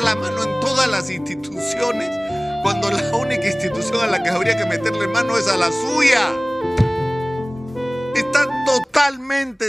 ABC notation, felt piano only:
X:1
M:3/4
L:1/8
Q:1/4=82
K:Gmix
V:1 name="Felt piano"
G,, D, C D G D | D,, A,, D, F, A, F, | A,, E, C E C E | F,, C, A, C D C |]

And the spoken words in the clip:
la mano en todas las instituciones, cuando la única institución a la que habría que meterle mano es a la suya. Están totalmente